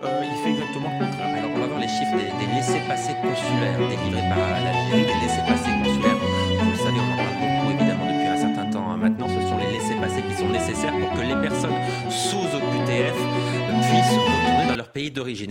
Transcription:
<<
  \new Staff \with { instrumentName = "Violin" } { \time 6/8 \key d \major \tempo 4. = 107 fis''8 a''8 b''8 a''8 fis''8 g''8 | fis''8 e''8 d''8 fis''4. | d''8 fis''8 g''8 fis''4 e''8 | d''8 cis''8 b'8 d''8 fis''8 e''8 |
fis''8 a''8 b''8 a''8 fis''8 g''8 | gis''8 b''8 cis'''8 b''4 a''8 | b''8 a''8 g''8 fis''8 d''8 e''8 | fis''4. r4. |
fis''4 b''8 a''8 fis''8 g''8 | fis''8 e''8 d''8 fis''8 e''8 cis''8 | d''8 fis''8 g''8 fis''4 e''8 | d''8 cis''8 b'8 d''4 e''8 |
fis''4 b''8 a''8 fis''8 g''8 | }
  \new Staff \with { instrumentName = "Violin" } { \time 6/8 \key d \major fis'8 a'8 b'8 a'8 fis'8 g'8 | fis'8 e'8 d'8 fis'4. | d'8 fis'8 g'8 fis'4 e'8 | d'8 cis'8 b8 d'8 fis'8 e'8 |
fis'8 a'8 b'8 a'8 fis'8 g'8 | gis'8 b'8 cis''8 b'4 a'8 | b'8 a'8 g'8 fis'8 d'8 e'8 | fis'4. r4. |
fis'4 b'8 a'8 fis'8 g'8 | fis'8 e'8 d'8 fis'8 e'8 cis'8 | d'8 fis'8 g'8 fis'4 e'8 | d'8 cis'8 b8 d'4 e'8 |
fis'4 b'8 a'8 fis'8 g'8 | }
  \new Staff \with { instrumentName = "Viola" } { \time 6/8 \key d \major r4 a16 r4 r16 g16 r16 | r4 fis16 r4 r16 fis16 r16 | r4 fis16 r4 r16 fis16 r16 | r4 fis16 r4 r16 fis16 r16 |
r4 a16 r4 r16 b16 r16 | r4 b16 r4 r16 a16 r16 | r4 d'16 r4 r16 a16 r16 | r4 a16 r4 r16 a16 r16 |
fis'4 b'8 a'8 fis'8 g'8 | fis'8 e'8 d'8 fis'8 e'8 cis'8 | fis8 fis8 fis8 fis8 fis8 fis8 | fis8 fis8 fis8 fis8 fis8 fis8 |
a8 a8 a8 b8 b8 b8 | }
  \new Staff \with { instrumentName = "Cello" } { \clef bass \time 6/8 \key d \major d4. cis4. | d4. a,4. | b,4. ais,4. | b,4. fis,4. |
b,4. e,4. | cis,4. fis,4. | b,4. cis4. | d4. a,4. |
fis,4 b,8 a,8 fis,8 g,8 | fis,8 e,8 d,8 fis,8 e,8 cis,8 | b,4. ais,4. | b,4. b,4. |
b,4. e,4. | }
>>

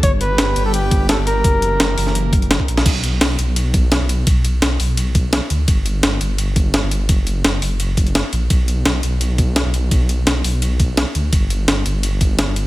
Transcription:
<<
  \new Staff \with { instrumentName = "Flugelhorn" } { \time 4/4 \key fis \phrygian \tempo 4 = 170 cis''8 b'4~ b'16 a'16 g'4 a'8 ais'8~ | ais'2. r4 | r1 | r1 |
r1 | r1 | r1 | r1 |
r1 | }
  \new Staff \with { instrumentName = "Analog synth pad" } { \time 4/4 \key fis \phrygian << { g'1~ | g'1 | r1 | r1 |
r1 | r1 | r1 | r1 |
r1 | } \\ { <g b>1 | <e ais>1 | r1 | r1 |
r1 | r1 | r1 | r1 |
r1 | } >> }
  \new Staff \with { instrumentName = "Detuned saw bass" } { \clef bass \time 4/4 \key fis \phrygian g,,4 g,,8 g,,4.~ g,,16 g,,8. | fis,,4 fis,,8 fis,,4.~ fis,,16 r16 ais,,8 | b,,4 b,,8 b,,4.~ b,,16 b,,8. | b,,4 b,,8 b,,4.~ b,,16 r16 d,8 |
g,,4 g,,8 g,,4.~ g,,16 g,,8. | fis,,4 fis,,8 fis,,4.~ fis,,16 r16 ais,,8 | b,,4 b,,8 b,,4.~ b,,16 b,,8. | b,,4 b,,8 b,,4.~ b,,16 r16 d,8 |
g,,4 g,,8 g,,4.~ g,,16 g,,8. | }
  \new DrumStaff \with { instrumentName = "Drums" } \drummode { \time 4/4 <hh bd>8 hh8 <hh sn>8 hh8 hh8 <hh bd>8 <hh sn>8 hh8 | <hh bd>8 hh8 <hh sn>8 hho16 sn16 hh8 <hh bd>16 hh16 <hh sn>16 bd16 hh16 <hh sn>16 | <cymc hh bd cymr>8 <hh cymr>8 <hh cymr sn>8 <hh cymr>8 <hh cymr>8 <hh bd cymr>8 <hh cymr sn>8 <hh cymr>8 | <hh bd cymr>8 <hh cymr>8 <hh cymr sn>8 <hho cymr>8 <hh cymr>8 <hh bd cymr>8 <hh cymr sn>8 <hh cymr>8 |
<hh bd cymr>8 <hh cymr>8 <hh cymr sn>8 <hh cymr>8 <hh cymr>8 <hh bd cymr>8 <hh cymr sn>8 <hh cymr>8 | <hh bd cymr>8 <hh cymr>8 <hh cymr sn>8 <hho cymr>8 <hh cymr>8 <hh bd cymr>16 hh16 <hh cymr sn>8 <hh cymr>8 | <hh bd cymr>8 <hh cymr>8 <hh cymr sn>8 <hh cymr>8 <hh cymr>8 <hh bd cymr>8 <hh cymr sn>8 <hh cymr>8 | <hh bd cymr>8 <hh cymr>8 <hh cymr sn>8 <hho cymr>8 <hh cymr>8 <hh bd cymr>8 <hh cymr sn>8 <hh cymr>8 |
<hh bd cymr>8 <hh cymr>8 <hh cymr sn>8 <hh cymr>8 <hh cymr>8 <hh bd cymr>8 <hh cymr sn>8 <hh cymr>8 | }
>>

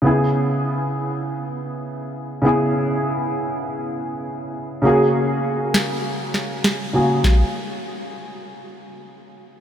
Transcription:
<<
  \new Staff \with { instrumentName = "Grand piano" } { \time 4/4 \key cis \dorian \tempo 4 = 100 <cis b e' gis'>1 | <cis b e' gis'>1 | <cis ais fis' gis'>2.~ <cis ais fis' gis'>8 <cis ais fis' gis'>8 | r1 | }
  \new DrumStaff \with { instrumentName = "Drums" } \drummode { \time 4/4 r4 r4 r4 r4 | r4 r4 r4 r4 | r4 r8 sn8 r8 sn8 sn4 | <bd sn>4 r4 r4 r4 | }
>>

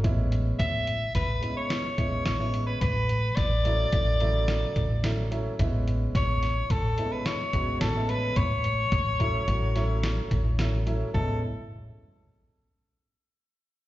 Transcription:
<<
  \new Staff \with { instrumentName = "Soprano saxophone" } { \time 5/4 \key a \major \tempo 4 = 108 r4 e''4 b'8. cis''4~ cis''16 cis''8. b'16 | b'4 d''2.~ d''8 r8 | r4 cis''4 a'8. b'16 cis''4 a'8 b'8 | cis''1 r4 |
a'8 r1 r8 | }
  \new Staff \with { instrumentName = "Grand piano" } { \time 5/4 \key a \major <gis b cis' e'>4. r4 <gis b cis' e'>8. r16 <gis b cis' e'>8 r16 <gis b cis' e'>8. | r4. <fis a cis' e'>16 r16 <fis a cis' e'>16 r16 <cis fis a e'>4 r8 <fis a cis' e'>16 r16 <fis a cis' e'>16 r16 | <gis b cis' e'>4. r4 <gis b cis' e'>8. r16 <gis b cis' fis'>8 r16 <gis b cis' e'>8. | r4. <fis a cis' e'>16 r16 <fis a cis' fis'>16 r16 <fis a cis' e'>4 r8 <fis a cis' e'>16 r16 <fis a cis' e'>16 r16 |
<gis b cis' e'>8 r1 r8 | }
  \new Staff \with { instrumentName = "Upright bass" } { \clef bass \time 5/4 \key a \major a,,4 a,,4 a,,8 r4 a,,8 a,,4 | a,,4 a,,4 a,,4. a,,4. | a,,4 a,,4 a,,8 r4 a,,8 a,,4 | a,,4 a,,4 a,,4. a,,4. |
a,,8 r1 r8 | }
  \new DrumStaff \with { instrumentName = "Drums" } \drummode { \time 5/4 <hh bd>8 hh8 <hh bd>8 hh8 <hh bd sn>8 hh8 <hh sn>8 <hh bd>8 <hh sn>8 hh8 | <hh bd>8 hh8 <hh bd sn>8 hh8 <hh bd>8 hh8 <hh sn>8 <hh bd>8 <hh sn>8 hh8 | <hh bd>8 hh8 <hh bd sn>8 <hh sn>8 <hh bd>8 hh8 <hh sn>8 <hh bd>8 <hh sn>8 hh8 | <hh bd>8 hh8 <hh bd>8 <hh bd>8 hh8 <hh sn>8 <hh sn>8 <hh bd>8 <hh sn>8 hh8 |
bd4 r4 r4 r4 r4 | }
>>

